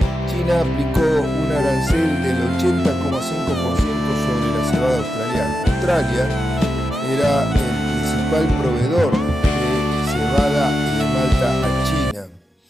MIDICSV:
0, 0, Header, 1, 6, 480
1, 0, Start_track
1, 0, Tempo, 628272
1, 12, Time_signature, 6, 3, 24, 8
1, 9253, End_track
2, 0, Start_track
2, 0, Title_t, "Harmonica"
2, 0, Program_c, 0, 22
2, 721, Note_on_c, 0, 79, 92
2, 961, Note_on_c, 0, 76, 79
2, 973, Note_off_c, 0, 79, 0
2, 1203, Note_on_c, 0, 81, 92
2, 1214, Note_off_c, 0, 76, 0
2, 1423, Note_off_c, 0, 81, 0
2, 1427, Note_on_c, 0, 79, 98
2, 1902, Note_on_c, 0, 77, 79
2, 1914, Note_off_c, 0, 79, 0
2, 2133, Note_on_c, 0, 76, 94
2, 2144, Note_off_c, 0, 77, 0
2, 2376, Note_off_c, 0, 76, 0
2, 2381, Note_on_c, 0, 76, 90
2, 2740, Note_off_c, 0, 76, 0
2, 2740, Note_on_c, 0, 74, 90
2, 2854, Note_off_c, 0, 74, 0
2, 2854, Note_on_c, 0, 74, 89
2, 3592, Note_on_c, 0, 78, 91
2, 3603, Note_off_c, 0, 74, 0
2, 3821, Note_on_c, 0, 76, 83
2, 3833, Note_off_c, 0, 78, 0
2, 4062, Note_on_c, 0, 81, 93
2, 4074, Note_off_c, 0, 76, 0
2, 4306, Note_off_c, 0, 81, 0
2, 4310, Note_on_c, 0, 79, 93
2, 4811, Note_on_c, 0, 78, 84
2, 4822, Note_off_c, 0, 79, 0
2, 5029, Note_on_c, 0, 76, 83
2, 5040, Note_off_c, 0, 78, 0
2, 5272, Note_off_c, 0, 76, 0
2, 5277, Note_on_c, 0, 76, 85
2, 5753, Note_on_c, 0, 78, 87
2, 5764, Note_off_c, 0, 76, 0
2, 6724, Note_off_c, 0, 78, 0
2, 6972, Note_on_c, 0, 74, 87
2, 7662, Note_off_c, 0, 74, 0
2, 7696, Note_on_c, 0, 78, 103
2, 8417, Note_on_c, 0, 76, 102
2, 8428, Note_off_c, 0, 78, 0
2, 8890, Note_on_c, 0, 74, 97
2, 8902, Note_off_c, 0, 76, 0
2, 9253, Note_off_c, 0, 74, 0
2, 9253, End_track
3, 0, Start_track
3, 0, Title_t, "Steel-string acoustic guitar"
3, 0, Program_c, 1, 25
3, 7, Note_on_c, 1, 48, 71
3, 12, Note_on_c, 1, 60, 78
3, 13, Note_on_c, 1, 55, 72
3, 17, Note_on_c, 1, 64, 79
3, 21, Note_on_c, 1, 67, 88
3, 470, Note_off_c, 1, 55, 0
3, 475, Note_off_c, 1, 60, 0
3, 478, Note_off_c, 1, 64, 0
3, 479, Note_on_c, 1, 55, 60
3, 484, Note_on_c, 1, 60, 63
3, 487, Note_off_c, 1, 67, 0
3, 488, Note_on_c, 1, 64, 62
3, 490, Note_off_c, 1, 48, 0
3, 496, Note_on_c, 1, 67, 56
3, 719, Note_off_c, 1, 67, 0
3, 721, Note_off_c, 1, 64, 0
3, 726, Note_off_c, 1, 55, 0
3, 726, Note_off_c, 1, 60, 0
3, 728, Note_on_c, 1, 67, 60
3, 730, Note_on_c, 1, 64, 52
3, 735, Note_on_c, 1, 48, 47
3, 735, Note_on_c, 1, 60, 63
3, 736, Note_on_c, 1, 55, 57
3, 1205, Note_off_c, 1, 67, 0
3, 1211, Note_off_c, 1, 64, 0
3, 1214, Note_off_c, 1, 48, 0
3, 1214, Note_off_c, 1, 55, 0
3, 1214, Note_off_c, 1, 60, 0
3, 1214, Note_on_c, 1, 67, 55
3, 1220, Note_on_c, 1, 64, 48
3, 1229, Note_on_c, 1, 60, 47
3, 1436, Note_off_c, 1, 60, 0
3, 1440, Note_off_c, 1, 64, 0
3, 1443, Note_on_c, 1, 53, 62
3, 1446, Note_on_c, 1, 60, 69
3, 1450, Note_on_c, 1, 64, 75
3, 1452, Note_off_c, 1, 67, 0
3, 1455, Note_on_c, 1, 69, 83
3, 1560, Note_off_c, 1, 69, 0
3, 1568, Note_off_c, 1, 53, 0
3, 1569, Note_off_c, 1, 60, 0
3, 1569, Note_on_c, 1, 69, 41
3, 1571, Note_off_c, 1, 64, 0
3, 1581, Note_on_c, 1, 60, 35
3, 1801, Note_off_c, 1, 69, 0
3, 1811, Note_on_c, 1, 69, 50
3, 1816, Note_on_c, 1, 64, 46
3, 1817, Note_off_c, 1, 60, 0
3, 1827, Note_on_c, 1, 60, 43
3, 1927, Note_on_c, 1, 53, 46
3, 1931, Note_off_c, 1, 60, 0
3, 1932, Note_off_c, 1, 69, 0
3, 1934, Note_off_c, 1, 64, 0
3, 1940, Note_on_c, 1, 60, 55
3, 1950, Note_on_c, 1, 69, 52
3, 2168, Note_off_c, 1, 53, 0
3, 2172, Note_off_c, 1, 60, 0
3, 2177, Note_on_c, 1, 53, 61
3, 2181, Note_on_c, 1, 60, 62
3, 2182, Note_off_c, 1, 69, 0
3, 2182, Note_on_c, 1, 64, 71
3, 2192, Note_on_c, 1, 69, 66
3, 2279, Note_off_c, 1, 69, 0
3, 2288, Note_on_c, 1, 69, 52
3, 2295, Note_off_c, 1, 53, 0
3, 2297, Note_off_c, 1, 60, 0
3, 2298, Note_off_c, 1, 64, 0
3, 2308, Note_on_c, 1, 60, 39
3, 2521, Note_off_c, 1, 69, 0
3, 2530, Note_on_c, 1, 69, 48
3, 2535, Note_off_c, 1, 60, 0
3, 2535, Note_on_c, 1, 64, 44
3, 2545, Note_on_c, 1, 60, 40
3, 2652, Note_off_c, 1, 69, 0
3, 2654, Note_off_c, 1, 60, 0
3, 2655, Note_off_c, 1, 64, 0
3, 2658, Note_on_c, 1, 53, 58
3, 2663, Note_on_c, 1, 60, 65
3, 2667, Note_on_c, 1, 69, 64
3, 2669, Note_on_c, 1, 64, 58
3, 2888, Note_off_c, 1, 53, 0
3, 2891, Note_on_c, 1, 57, 71
3, 2892, Note_off_c, 1, 64, 0
3, 2893, Note_on_c, 1, 50, 66
3, 2895, Note_off_c, 1, 60, 0
3, 2895, Note_off_c, 1, 69, 0
3, 2898, Note_on_c, 1, 62, 70
3, 2901, Note_on_c, 1, 64, 70
3, 2904, Note_on_c, 1, 69, 80
3, 3001, Note_off_c, 1, 69, 0
3, 3010, Note_on_c, 1, 69, 47
3, 3013, Note_off_c, 1, 50, 0
3, 3013, Note_off_c, 1, 57, 0
3, 3014, Note_off_c, 1, 64, 0
3, 3016, Note_off_c, 1, 62, 0
3, 3023, Note_on_c, 1, 64, 42
3, 3030, Note_on_c, 1, 62, 34
3, 3241, Note_off_c, 1, 69, 0
3, 3250, Note_on_c, 1, 69, 45
3, 3253, Note_off_c, 1, 64, 0
3, 3257, Note_off_c, 1, 62, 0
3, 3262, Note_on_c, 1, 64, 52
3, 3266, Note_on_c, 1, 62, 43
3, 3368, Note_off_c, 1, 62, 0
3, 3372, Note_off_c, 1, 69, 0
3, 3373, Note_on_c, 1, 57, 52
3, 3375, Note_off_c, 1, 64, 0
3, 3377, Note_on_c, 1, 62, 54
3, 3384, Note_on_c, 1, 64, 60
3, 3388, Note_on_c, 1, 69, 64
3, 3598, Note_off_c, 1, 57, 0
3, 3603, Note_off_c, 1, 62, 0
3, 3603, Note_on_c, 1, 50, 65
3, 3606, Note_off_c, 1, 64, 0
3, 3607, Note_on_c, 1, 57, 65
3, 3608, Note_off_c, 1, 69, 0
3, 3612, Note_on_c, 1, 62, 65
3, 3615, Note_on_c, 1, 64, 64
3, 3617, Note_on_c, 1, 69, 75
3, 3719, Note_off_c, 1, 69, 0
3, 3723, Note_off_c, 1, 64, 0
3, 3728, Note_on_c, 1, 69, 46
3, 3729, Note_off_c, 1, 50, 0
3, 3731, Note_off_c, 1, 57, 0
3, 3732, Note_on_c, 1, 64, 43
3, 3733, Note_off_c, 1, 62, 0
3, 3745, Note_on_c, 1, 62, 43
3, 3954, Note_off_c, 1, 69, 0
3, 3963, Note_on_c, 1, 69, 50
3, 3965, Note_off_c, 1, 64, 0
3, 3970, Note_off_c, 1, 62, 0
3, 3974, Note_on_c, 1, 64, 48
3, 3979, Note_on_c, 1, 62, 46
3, 4083, Note_off_c, 1, 62, 0
3, 4085, Note_on_c, 1, 57, 63
3, 4089, Note_off_c, 1, 69, 0
3, 4091, Note_off_c, 1, 64, 0
3, 4093, Note_on_c, 1, 62, 59
3, 4100, Note_on_c, 1, 64, 68
3, 4101, Note_on_c, 1, 69, 60
3, 4312, Note_off_c, 1, 57, 0
3, 4317, Note_off_c, 1, 64, 0
3, 4317, Note_on_c, 1, 48, 69
3, 4321, Note_off_c, 1, 69, 0
3, 4321, Note_on_c, 1, 57, 74
3, 4323, Note_off_c, 1, 62, 0
3, 4326, Note_on_c, 1, 60, 82
3, 4326, Note_on_c, 1, 64, 74
3, 4331, Note_on_c, 1, 69, 84
3, 4434, Note_off_c, 1, 69, 0
3, 4440, Note_off_c, 1, 64, 0
3, 4444, Note_off_c, 1, 60, 0
3, 4444, Note_on_c, 1, 69, 53
3, 4446, Note_off_c, 1, 48, 0
3, 4448, Note_off_c, 1, 57, 0
3, 4450, Note_on_c, 1, 64, 44
3, 4453, Note_on_c, 1, 60, 39
3, 4670, Note_off_c, 1, 69, 0
3, 4675, Note_off_c, 1, 64, 0
3, 4679, Note_on_c, 1, 69, 54
3, 4683, Note_off_c, 1, 60, 0
3, 4684, Note_on_c, 1, 64, 46
3, 4692, Note_on_c, 1, 60, 46
3, 4798, Note_off_c, 1, 60, 0
3, 4803, Note_off_c, 1, 64, 0
3, 4803, Note_on_c, 1, 57, 51
3, 4807, Note_off_c, 1, 69, 0
3, 4807, Note_on_c, 1, 60, 55
3, 4812, Note_on_c, 1, 64, 59
3, 4817, Note_on_c, 1, 69, 60
3, 5039, Note_off_c, 1, 57, 0
3, 5039, Note_off_c, 1, 64, 0
3, 5041, Note_off_c, 1, 60, 0
3, 5046, Note_off_c, 1, 69, 0
3, 5048, Note_on_c, 1, 48, 69
3, 5048, Note_on_c, 1, 57, 65
3, 5049, Note_on_c, 1, 64, 64
3, 5050, Note_on_c, 1, 60, 77
3, 5055, Note_on_c, 1, 69, 75
3, 5159, Note_off_c, 1, 69, 0
3, 5163, Note_off_c, 1, 64, 0
3, 5168, Note_on_c, 1, 69, 52
3, 5172, Note_off_c, 1, 48, 0
3, 5172, Note_off_c, 1, 57, 0
3, 5173, Note_off_c, 1, 60, 0
3, 5173, Note_on_c, 1, 64, 44
3, 5183, Note_on_c, 1, 60, 38
3, 5396, Note_off_c, 1, 69, 0
3, 5405, Note_on_c, 1, 69, 45
3, 5407, Note_off_c, 1, 64, 0
3, 5414, Note_off_c, 1, 60, 0
3, 5416, Note_on_c, 1, 64, 43
3, 5424, Note_on_c, 1, 60, 39
3, 5526, Note_off_c, 1, 60, 0
3, 5530, Note_off_c, 1, 69, 0
3, 5531, Note_on_c, 1, 57, 68
3, 5533, Note_off_c, 1, 64, 0
3, 5535, Note_on_c, 1, 60, 67
3, 5543, Note_on_c, 1, 64, 64
3, 5544, Note_on_c, 1, 69, 62
3, 5762, Note_on_c, 1, 50, 82
3, 5765, Note_off_c, 1, 60, 0
3, 5765, Note_off_c, 1, 69, 0
3, 5767, Note_off_c, 1, 57, 0
3, 5768, Note_off_c, 1, 64, 0
3, 5770, Note_on_c, 1, 54, 68
3, 5771, Note_on_c, 1, 62, 76
3, 5774, Note_on_c, 1, 60, 71
3, 5775, Note_on_c, 1, 69, 86
3, 5880, Note_off_c, 1, 69, 0
3, 5886, Note_off_c, 1, 62, 0
3, 5889, Note_off_c, 1, 50, 0
3, 5889, Note_on_c, 1, 69, 51
3, 5891, Note_off_c, 1, 60, 0
3, 5893, Note_off_c, 1, 54, 0
3, 5895, Note_on_c, 1, 62, 42
3, 5900, Note_on_c, 1, 60, 41
3, 6121, Note_off_c, 1, 69, 0
3, 6129, Note_off_c, 1, 62, 0
3, 6130, Note_on_c, 1, 69, 55
3, 6136, Note_off_c, 1, 60, 0
3, 6139, Note_on_c, 1, 62, 50
3, 6145, Note_on_c, 1, 60, 40
3, 6239, Note_off_c, 1, 60, 0
3, 6239, Note_off_c, 1, 62, 0
3, 6241, Note_on_c, 1, 54, 51
3, 6247, Note_off_c, 1, 69, 0
3, 6248, Note_on_c, 1, 60, 55
3, 6248, Note_on_c, 1, 62, 58
3, 6256, Note_on_c, 1, 69, 59
3, 6476, Note_off_c, 1, 54, 0
3, 6478, Note_off_c, 1, 60, 0
3, 6478, Note_off_c, 1, 62, 0
3, 6481, Note_on_c, 1, 50, 76
3, 6485, Note_off_c, 1, 69, 0
3, 6485, Note_on_c, 1, 54, 72
3, 6487, Note_on_c, 1, 60, 82
3, 6487, Note_on_c, 1, 62, 86
3, 6495, Note_on_c, 1, 69, 86
3, 6590, Note_off_c, 1, 69, 0
3, 6599, Note_on_c, 1, 69, 55
3, 6606, Note_off_c, 1, 62, 0
3, 6607, Note_off_c, 1, 60, 0
3, 6608, Note_off_c, 1, 50, 0
3, 6610, Note_off_c, 1, 54, 0
3, 6615, Note_on_c, 1, 62, 53
3, 6616, Note_on_c, 1, 60, 49
3, 6845, Note_off_c, 1, 69, 0
3, 6854, Note_on_c, 1, 69, 50
3, 6855, Note_off_c, 1, 62, 0
3, 6856, Note_off_c, 1, 60, 0
3, 6865, Note_on_c, 1, 62, 49
3, 6868, Note_on_c, 1, 60, 53
3, 6964, Note_off_c, 1, 62, 0
3, 6967, Note_off_c, 1, 60, 0
3, 6968, Note_on_c, 1, 54, 67
3, 6971, Note_off_c, 1, 69, 0
3, 6974, Note_on_c, 1, 62, 76
3, 6976, Note_on_c, 1, 60, 66
3, 6980, Note_on_c, 1, 69, 76
3, 7202, Note_off_c, 1, 62, 0
3, 7208, Note_off_c, 1, 60, 0
3, 7208, Note_on_c, 1, 50, 67
3, 7209, Note_off_c, 1, 54, 0
3, 7211, Note_off_c, 1, 69, 0
3, 7211, Note_on_c, 1, 62, 86
3, 7212, Note_on_c, 1, 57, 78
3, 7219, Note_on_c, 1, 66, 85
3, 7220, Note_on_c, 1, 69, 82
3, 7434, Note_off_c, 1, 57, 0
3, 7441, Note_off_c, 1, 62, 0
3, 7443, Note_on_c, 1, 57, 60
3, 7448, Note_off_c, 1, 66, 0
3, 7450, Note_off_c, 1, 69, 0
3, 7450, Note_on_c, 1, 62, 63
3, 7451, Note_off_c, 1, 50, 0
3, 7458, Note_on_c, 1, 66, 64
3, 7459, Note_on_c, 1, 69, 68
3, 7562, Note_off_c, 1, 69, 0
3, 7569, Note_off_c, 1, 57, 0
3, 7571, Note_on_c, 1, 69, 61
3, 7572, Note_off_c, 1, 62, 0
3, 7572, Note_off_c, 1, 66, 0
3, 7581, Note_on_c, 1, 66, 55
3, 7586, Note_on_c, 1, 62, 43
3, 7792, Note_off_c, 1, 69, 0
3, 7801, Note_on_c, 1, 69, 56
3, 7803, Note_off_c, 1, 66, 0
3, 7807, Note_off_c, 1, 62, 0
3, 7812, Note_on_c, 1, 66, 50
3, 7816, Note_on_c, 1, 62, 50
3, 7913, Note_off_c, 1, 62, 0
3, 7915, Note_on_c, 1, 50, 66
3, 7916, Note_off_c, 1, 66, 0
3, 7917, Note_off_c, 1, 69, 0
3, 7920, Note_on_c, 1, 57, 72
3, 7922, Note_on_c, 1, 62, 74
3, 7925, Note_on_c, 1, 66, 74
3, 7926, Note_on_c, 1, 69, 82
3, 8152, Note_off_c, 1, 57, 0
3, 8156, Note_off_c, 1, 62, 0
3, 8157, Note_off_c, 1, 66, 0
3, 8161, Note_on_c, 1, 57, 60
3, 8164, Note_off_c, 1, 50, 0
3, 8165, Note_on_c, 1, 62, 62
3, 8166, Note_on_c, 1, 66, 65
3, 8167, Note_off_c, 1, 69, 0
3, 8176, Note_on_c, 1, 69, 65
3, 8278, Note_off_c, 1, 69, 0
3, 8287, Note_off_c, 1, 57, 0
3, 8287, Note_off_c, 1, 66, 0
3, 8287, Note_on_c, 1, 69, 52
3, 8289, Note_off_c, 1, 62, 0
3, 8296, Note_on_c, 1, 66, 47
3, 8302, Note_on_c, 1, 62, 43
3, 8508, Note_off_c, 1, 69, 0
3, 8517, Note_on_c, 1, 69, 55
3, 8521, Note_off_c, 1, 66, 0
3, 8528, Note_off_c, 1, 62, 0
3, 8530, Note_on_c, 1, 66, 54
3, 8537, Note_on_c, 1, 62, 50
3, 8644, Note_off_c, 1, 69, 0
3, 8644, Note_on_c, 1, 48, 75
3, 8647, Note_on_c, 1, 55, 83
3, 8648, Note_off_c, 1, 62, 0
3, 8650, Note_off_c, 1, 66, 0
3, 8651, Note_on_c, 1, 60, 79
3, 8653, Note_on_c, 1, 64, 97
3, 8657, Note_on_c, 1, 72, 84
3, 8883, Note_off_c, 1, 55, 0
3, 8887, Note_off_c, 1, 48, 0
3, 8888, Note_off_c, 1, 60, 0
3, 8892, Note_off_c, 1, 64, 0
3, 8892, Note_on_c, 1, 55, 59
3, 8894, Note_off_c, 1, 72, 0
3, 8897, Note_on_c, 1, 60, 55
3, 8900, Note_on_c, 1, 64, 69
3, 8907, Note_on_c, 1, 72, 70
3, 8994, Note_off_c, 1, 72, 0
3, 9004, Note_on_c, 1, 72, 63
3, 9008, Note_off_c, 1, 64, 0
3, 9011, Note_off_c, 1, 55, 0
3, 9014, Note_off_c, 1, 60, 0
3, 9017, Note_on_c, 1, 64, 56
3, 9026, Note_on_c, 1, 60, 43
3, 9238, Note_off_c, 1, 72, 0
3, 9249, Note_off_c, 1, 64, 0
3, 9253, Note_off_c, 1, 60, 0
3, 9253, End_track
4, 0, Start_track
4, 0, Title_t, "Overdriven electric guitar"
4, 0, Program_c, 2, 29
4, 5, Note_on_c, 2, 52, 89
4, 1434, Note_off_c, 2, 52, 0
4, 1442, Note_on_c, 2, 41, 74
4, 1449, Note_on_c, 2, 48, 77
4, 1457, Note_on_c, 2, 57, 76
4, 1469, Note_on_c, 2, 65, 86
4, 2874, Note_off_c, 2, 41, 0
4, 2878, Note_off_c, 2, 48, 0
4, 2887, Note_off_c, 2, 57, 0
4, 2888, Note_off_c, 2, 65, 0
4, 4331, Note_on_c, 2, 52, 74
4, 5759, Note_off_c, 2, 52, 0
4, 5773, Note_on_c, 2, 57, 93
4, 5785, Note_on_c, 2, 66, 99
4, 7199, Note_off_c, 2, 57, 0
4, 7205, Note_off_c, 2, 66, 0
4, 7951, Note_on_c, 2, 50, 66
4, 8156, Note_off_c, 2, 50, 0
4, 8165, Note_on_c, 2, 50, 83
4, 8408, Note_on_c, 2, 66, 66
4, 8418, Note_on_c, 2, 62, 65
4, 8426, Note_on_c, 2, 57, 55
4, 8634, Note_off_c, 2, 50, 0
4, 8635, Note_off_c, 2, 66, 0
4, 8641, Note_off_c, 2, 62, 0
4, 8645, Note_off_c, 2, 57, 0
4, 8645, Note_on_c, 2, 52, 88
4, 8659, Note_on_c, 2, 67, 96
4, 8869, Note_off_c, 2, 67, 0
4, 8878, Note_on_c, 2, 67, 67
4, 9127, Note_off_c, 2, 52, 0
4, 9253, Note_off_c, 2, 67, 0
4, 9253, End_track
5, 0, Start_track
5, 0, Title_t, "Picked electric bass"
5, 0, Program_c, 3, 34
5, 8, Note_on_c, 3, 36, 93
5, 700, Note_off_c, 3, 36, 0
5, 733, Note_on_c, 3, 36, 78
5, 1422, Note_off_c, 3, 36, 0
5, 1448, Note_on_c, 3, 41, 86
5, 2380, Note_off_c, 3, 41, 0
5, 2656, Note_on_c, 3, 41, 85
5, 2882, Note_off_c, 3, 41, 0
5, 2891, Note_on_c, 3, 38, 77
5, 3823, Note_off_c, 3, 38, 0
5, 4086, Note_on_c, 3, 38, 98
5, 4204, Note_off_c, 3, 38, 0
5, 4334, Note_on_c, 3, 36, 89
5, 5265, Note_off_c, 3, 36, 0
5, 5527, Note_on_c, 3, 33, 86
5, 5758, Note_off_c, 3, 33, 0
5, 5769, Note_on_c, 3, 38, 91
5, 6701, Note_off_c, 3, 38, 0
5, 6971, Note_on_c, 3, 38, 94
5, 7086, Note_off_c, 3, 38, 0
5, 7212, Note_on_c, 3, 38, 100
5, 7902, Note_off_c, 3, 38, 0
5, 7926, Note_on_c, 3, 38, 90
5, 8618, Note_off_c, 3, 38, 0
5, 8650, Note_on_c, 3, 36, 92
5, 8877, Note_off_c, 3, 36, 0
5, 8882, Note_on_c, 3, 36, 80
5, 9253, Note_off_c, 3, 36, 0
5, 9253, End_track
6, 0, Start_track
6, 0, Title_t, "Drums"
6, 10, Note_on_c, 9, 36, 108
6, 10, Note_on_c, 9, 42, 79
6, 86, Note_off_c, 9, 42, 0
6, 87, Note_off_c, 9, 36, 0
6, 250, Note_on_c, 9, 42, 56
6, 327, Note_off_c, 9, 42, 0
6, 491, Note_on_c, 9, 42, 50
6, 568, Note_off_c, 9, 42, 0
6, 733, Note_on_c, 9, 36, 70
6, 734, Note_on_c, 9, 42, 71
6, 740, Note_on_c, 9, 38, 103
6, 809, Note_off_c, 9, 36, 0
6, 811, Note_off_c, 9, 42, 0
6, 816, Note_off_c, 9, 38, 0
6, 974, Note_on_c, 9, 42, 51
6, 1050, Note_off_c, 9, 42, 0
6, 1209, Note_on_c, 9, 42, 50
6, 1285, Note_off_c, 9, 42, 0
6, 1452, Note_on_c, 9, 49, 105
6, 1454, Note_on_c, 9, 36, 103
6, 1528, Note_off_c, 9, 49, 0
6, 1530, Note_off_c, 9, 36, 0
6, 1696, Note_on_c, 9, 42, 62
6, 1772, Note_off_c, 9, 42, 0
6, 1935, Note_on_c, 9, 42, 65
6, 2011, Note_off_c, 9, 42, 0
6, 2175, Note_on_c, 9, 42, 88
6, 2181, Note_on_c, 9, 38, 105
6, 2252, Note_off_c, 9, 42, 0
6, 2257, Note_off_c, 9, 38, 0
6, 2413, Note_on_c, 9, 42, 55
6, 2490, Note_off_c, 9, 42, 0
6, 2654, Note_on_c, 9, 42, 58
6, 2730, Note_off_c, 9, 42, 0
6, 2894, Note_on_c, 9, 36, 103
6, 2897, Note_on_c, 9, 42, 80
6, 2971, Note_off_c, 9, 36, 0
6, 2974, Note_off_c, 9, 42, 0
6, 3139, Note_on_c, 9, 42, 62
6, 3216, Note_off_c, 9, 42, 0
6, 3372, Note_on_c, 9, 42, 60
6, 3449, Note_off_c, 9, 42, 0
6, 3613, Note_on_c, 9, 42, 86
6, 3618, Note_on_c, 9, 38, 104
6, 3689, Note_off_c, 9, 42, 0
6, 3694, Note_off_c, 9, 38, 0
6, 3855, Note_on_c, 9, 42, 62
6, 3931, Note_off_c, 9, 42, 0
6, 4094, Note_on_c, 9, 42, 62
6, 4170, Note_off_c, 9, 42, 0
6, 4329, Note_on_c, 9, 42, 90
6, 4332, Note_on_c, 9, 36, 106
6, 4406, Note_off_c, 9, 42, 0
6, 4409, Note_off_c, 9, 36, 0
6, 4573, Note_on_c, 9, 42, 67
6, 4649, Note_off_c, 9, 42, 0
6, 4814, Note_on_c, 9, 42, 65
6, 4891, Note_off_c, 9, 42, 0
6, 5055, Note_on_c, 9, 42, 95
6, 5060, Note_on_c, 9, 38, 112
6, 5131, Note_off_c, 9, 42, 0
6, 5136, Note_off_c, 9, 38, 0
6, 5297, Note_on_c, 9, 42, 65
6, 5373, Note_off_c, 9, 42, 0
6, 5533, Note_on_c, 9, 42, 72
6, 5610, Note_off_c, 9, 42, 0
6, 5774, Note_on_c, 9, 36, 114
6, 5777, Note_on_c, 9, 42, 100
6, 5850, Note_off_c, 9, 36, 0
6, 5853, Note_off_c, 9, 42, 0
6, 6015, Note_on_c, 9, 42, 74
6, 6091, Note_off_c, 9, 42, 0
6, 6253, Note_on_c, 9, 42, 68
6, 6329, Note_off_c, 9, 42, 0
6, 6492, Note_on_c, 9, 36, 60
6, 6568, Note_off_c, 9, 36, 0
6, 6614, Note_on_c, 9, 48, 53
6, 6690, Note_off_c, 9, 48, 0
6, 6731, Note_on_c, 9, 47, 67
6, 6807, Note_off_c, 9, 47, 0
6, 6858, Note_on_c, 9, 45, 76
6, 6935, Note_off_c, 9, 45, 0
6, 6977, Note_on_c, 9, 38, 86
6, 7054, Note_off_c, 9, 38, 0
6, 7095, Note_on_c, 9, 43, 83
6, 7172, Note_off_c, 9, 43, 0
6, 7210, Note_on_c, 9, 54, 78
6, 7213, Note_on_c, 9, 36, 107
6, 7216, Note_on_c, 9, 49, 125
6, 7287, Note_off_c, 9, 54, 0
6, 7289, Note_off_c, 9, 36, 0
6, 7293, Note_off_c, 9, 49, 0
6, 7453, Note_on_c, 9, 51, 76
6, 7529, Note_off_c, 9, 51, 0
6, 7575, Note_on_c, 9, 54, 69
6, 7651, Note_off_c, 9, 54, 0
6, 7691, Note_on_c, 9, 51, 72
6, 7767, Note_off_c, 9, 51, 0
6, 7927, Note_on_c, 9, 51, 96
6, 7929, Note_on_c, 9, 36, 84
6, 7933, Note_on_c, 9, 38, 112
6, 7935, Note_on_c, 9, 54, 92
6, 8004, Note_off_c, 9, 51, 0
6, 8006, Note_off_c, 9, 36, 0
6, 8009, Note_off_c, 9, 38, 0
6, 8012, Note_off_c, 9, 54, 0
6, 8165, Note_on_c, 9, 51, 73
6, 8241, Note_off_c, 9, 51, 0
6, 8295, Note_on_c, 9, 54, 78
6, 8372, Note_off_c, 9, 54, 0
6, 8407, Note_on_c, 9, 51, 71
6, 8484, Note_off_c, 9, 51, 0
6, 8647, Note_on_c, 9, 51, 101
6, 8649, Note_on_c, 9, 36, 123
6, 8652, Note_on_c, 9, 54, 93
6, 8723, Note_off_c, 9, 51, 0
6, 8725, Note_off_c, 9, 36, 0
6, 8729, Note_off_c, 9, 54, 0
6, 8888, Note_on_c, 9, 51, 80
6, 8964, Note_off_c, 9, 51, 0
6, 9014, Note_on_c, 9, 54, 71
6, 9091, Note_off_c, 9, 54, 0
6, 9136, Note_on_c, 9, 51, 85
6, 9212, Note_off_c, 9, 51, 0
6, 9253, End_track
0, 0, End_of_file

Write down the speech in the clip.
China aplicó un arancel del 80,5% sobre la cebada australiana. Australia era el principal proveedor de cebada y de malta a China